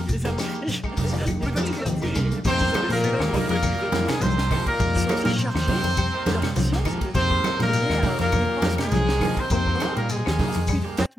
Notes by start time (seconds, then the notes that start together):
Already playing: D#3
0.09 F1, kick, closed hi-hat, shekere
0.25 D#3 A#3 D#4 G4, snare, closed hi-hat, high conga, shekere
0.38 F3 G#3 A#3 D#4 G4, snare, closed hi-hat, claves, shekere
0.54 shekere
0.67 snare, closed hi-hat, high conga, shekere
0.83 G#3 A#3 D#4 G4, kick, claves, shekere
0.97 F1 G#3 A#3 D#4 G4, kick, open hi-hat, high conga, low conga, shekere
1.13 F3 G#3 A#3 D#4 G4, shekere
1.26 kick, closed hi-hat, high conga, low conga, claves, shekere
1.42 F1 D#3 A#3 D#4 G4, kick, snare, closed hi-hat, shekere
1.56 F2 F3 G#3 A#3 D#4 G4, closed hi-hat, high conga, shekere
1.72 D#3, snare, closed hi-hat, claves, shekere
1.85 D#2 F3 G#3 A#3 D#4 G4, closed hi-hat, shekere
2.01 F1 D#3 A#3 D#4 G4, snare, high conga, shekere
2.15 C2 G#3 A#3 D#4, kick, closed hi-hat, low conga, claves, shekere
2.31 closed hi-hat, high conga, shekere
2.44 F2 C3 G#3 A#3 C4 D#4 G4 C5, kick, crash, shekere
2.61 D#3 A#3 D#4 G4, kick, snare
2.74 G#3 A#3 D#4 G4, muted fingered electric bass stroke, snare, ride bell, high conga, claves, shekere
2.89 A#2 F3 A#3 A#4, snare, ride bell
3.04 G#3 A#3 D#4 G4, ride bell, shekere
3.19 D#2 G#3 A#3 D#4 G4, snare, claves
3.33 G#3 A#3 D#4 G4, kick, snare, open hi-hat, high conga, low conga, shekere
3.49 F2 A#2 F3 A#3 A#4, ride bell
3.63 D#3, kick, ride bell, claves, shekere
3.78 A#3 D#4 G4
3.92 F2 G3 G#3 A#3 D#4 G4, snare, ride bell, high conga, shekere
4.08 G#2 G#3 A#3 D#4 G#4 A#4, snare, ride bell, low conga, claves
4.21 C2 C3 F3 C4 C5, snare, ride bell, high conga, shekere
4.37 D#4 G4, snare
4.50 D#3 F3 G#3 A#3 D#4 G4, kick, open hi-hat, low conga, claves, shekere
4.66 A#2 A#3 A#4, muted fingered electric bass stroke, kick, ride bell
4.79 F2 G#3 A#3 D#4 G4, kick, ride bell, shekere
4.96 F3 A#3 D#4 G4, kick
5.09 G#3 A#3 D#4 G4, snare, ride bell, high conga, claves, shekere
5.25 A#2 G3 A#3 A#4, snare, ride bell, high conga
5.38 C3 C4 C5, ride bell, shekere
5.54 D#2 F3 A#3 D#4 G4, snare, claves
5.67 G#3 A#3 D#4 G4, muted fingered electric bass stroke, kick, open hi-hat, high conga, low conga, shekere
5.83 F2 D#3, ride bell
5.97 G3, kick, ride bell, claves, shekere
6.13 A#3 D#4 G4
6.26 F2 D#3 G#3 A#3 D#4 G4, snare, ride bell, high conga, shekere
6.42 snare, ride bell, low conga, claves
6.56 C2 F3, snare, ride bell, high conga, shekere
6.72 A#3 D#4 G4, snare
6.85 D#3 F3 G#3 A#3 D#4 G4, kick, ride bell, low conga, claves, shekere
7.01 muted fingered electric bass stroke, kick, ride bell
7.14 F2 C3 G#3 A#3 C4 D#4 G4 C5, kick, ride bell, shekere
7.31 D#3 A#3 D#4 G4, kick
7.44 G#3 A#3 D#4, muted fingered electric bass stroke, muted clean electric guitar stroke, snare, ride bell, high conga, claves, shekere
7.60 A#2 F3 A#3 A#4, snare, ride bell, high conga
7.73 G#3 A#3 D#4 G4, ride bell, shekere
7.89 D#2 G#3 A#3 D#4 G4, snare, claves
8.02 G#3 A#3 D#4 G4, muted fingered electric bass stroke, kick, snare, open hi-hat, high conga, low conga, shekere
8.19 F2 A#2 F3 A#3 A#4, snare, ride bell
8.32 D#3, kick, ride bell, high conga, claves, shekere
8.48 A#3 G4, muted clean electric guitar stroke
8.61 F2 G3 G#3 A#3 D#4 G4, snare, ride bell, high conga, shekere
8.78 G#2 G#3 A#3 D#4 G#4 A#4, snare, ride bell, low conga, claves
8.83 G#3
8.91 C2 F3, snare, ride bell, high conga, shekere
9.07 A#3 D#4 G4, snare
9.21 D#3 F3 G#3 A#3 D#4 G4, kick, open hi-hat, high conga, low conga, claves, shekere
9.37 C3 C4 C5, muted fingered electric bass stroke, kick, ride bell
9.50 F2 C3 G#3 A#3 C4 D#4 G4 C5, kick, ride bell, shekere
9.66 F3 A#3 D#4 G4, kick
9.80 G#3 A#3 D#4 G4, snare, ride bell, high conga, claves, shekere
9.97 A#2 G3 A#3 A#4, ride bell
10.09 G#2 G#3 G#4, ride bell, shekere
10.26 D#2 F3 A#3 D#4 G4, snare, claves
10.39 G#3 A#3 D#4 G4, muted fingered electric bass stroke, kick, snare, open hi-hat, high conga, low conga, shekere
10.54 F2 D#3, ride bell
10.67 G3, kick, ride bell, claves, shekere
10.84 A#3 G4, muted clean electric guitar stroke
10.97 F2 G#3 A#3 D#4 G4, snare, ride bell, high conga, shekere